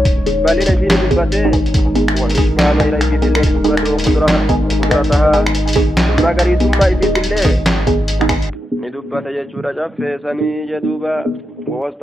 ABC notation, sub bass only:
X:1
M:4/4
L:1/8
Q:"Swing 16ths" 1/4=142
K:G#m
V:1 name="Sub bass" clef=bass
D,,,3 G,,,4- G,,, | G,,,4 B,,,4 | D,,,3 G,,,3 G,,,2 | G,,,4 B,,,4 |
D,,,3 G,,,4- G,,, | z8 | z8 |]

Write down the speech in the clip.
بل إن دبته وعشبها مير إسيت اللي ندبت وخضرتها. مغري ثم إسيت اللي ندبت يجور جفة سني جدوبا ووسط